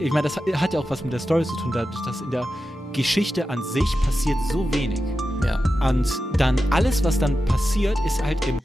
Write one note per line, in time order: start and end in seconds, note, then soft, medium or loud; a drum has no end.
0.00 3.77 A4 medium
0.11 1.94 F2 medium
0.11 1.94 F3 medium
0.11 1.94 G3 medium
0.11 1.94 E4 medium
0.11 0.55 C6 loud
0.57 1.46 A5 medium
1.49 1.71 C6 medium
1.72 1.94 E6 medium
1.96 3.79 A#2 medium
1.96 3.79 F3 medium
1.96 3.79 C4 medium
1.96 3.79 D4 medium
1.96 2.39 D6 loud
2.42 3.53 C6 medium
3.57 3.79 D6 medium
3.80 4.86 D1 loud
3.80 5.63 D3 medium
3.80 5.63 A3 medium
3.80 5.63 C4 medium
3.80 5.63 E4 medium
3.80 7.46 F4 medium
3.80 4.24 C6 loud
3.80 kick loud
3.80 closed hi-hat medium
3.80 crash loud
4.04 closed hi-hat medium
4.27 5.15 A5 medium
4.27 closed hi-hat medium
4.50 cross-stick loud
4.50 closed hi-hat medium
4.73 snare loud
4.73 closed hi-hat medium
4.84 5.39 A1 loud
4.96 closed hi-hat medium
5.19 5.41 D6 medium
5.19 closed hi-hat medium
5.42 5.64 D1 loud
5.42 5.64 F6 medium
5.42 kick medium
5.42 closed hi-hat medium
5.65 6.09 G1 loud
5.65 7.48 G3 medium
5.65 7.48 D4 medium
5.65 8.59 A4 medium
5.65 7.48 A#4 medium
5.65 6.08 E6 loud
5.65 kick loud
5.65 closed hi-hat medium
5.88 closed hi-hat medium
6.11 6.99 D6 medium
6.11 closed hi-hat medium
6.34 6.79 G1 loud
6.34 kick medium
6.34 cross-stick loud
6.34 closed hi-hat medium
6.57 snare loud
6.57 closed hi-hat medium
6.81 7.47 G1 loud
6.81 kick medium
6.81 closed hi-hat medium
6.92 cross-stick loud
7.04 closed hi-hat medium
7.27 closed hi-hat medium
7.50 8.59 F1 loud
7.50 8.59 F3 medium
7.50 8.59 C4 medium
7.50 8.59 E4 medium
7.50 8.59 G4 medium
7.50 7.93 C6 loud
7.50 kick loud
7.50 closed hi-hat medium
7.73 closed hi-hat medium
7.96 8.59 A5 medium
7.96 closed hi-hat medium
8.19 cross-stick loud
8.19 closed hi-hat medium
8.42 snare loud
8.42 closed hi-hat medium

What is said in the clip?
ich meine, das hat ja auch was mit der Story zu tun, dadurch, dass in der Geschichte an sich passiert so wenig. Ja. Und dann alles, was dann passiert, ist halt im